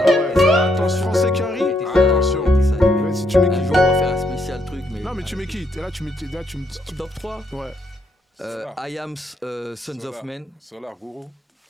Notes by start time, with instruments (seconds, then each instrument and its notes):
0.04 ukulele F4 G#4 C#5, resonator guitar played with a steel bar C#5
0.35 upright bass F#2, ukulele F#4 A#4 C#5
0.39 resonator guitar played with a steel bar F#5
0.81 ukulele F#4 C#5
1.13 ukulele F#4 A#4 C#5
1.59 ukulele F#4 C#5
1.94 upright bass C#2, ukulele F#4 A#4 C#5
2.45 upright bass C#2, ukulele F#4 C#5
2.80 upright bass G#2, ukulele F4 F#4 A#4 C#5
3.34 upright bass F#2, ukulele F4 F#4 C#5
3.71 upright bass F#1, ukulele A#4, resonator guitar played with a steel bar F#5
3.75 ukulele F#4 C#5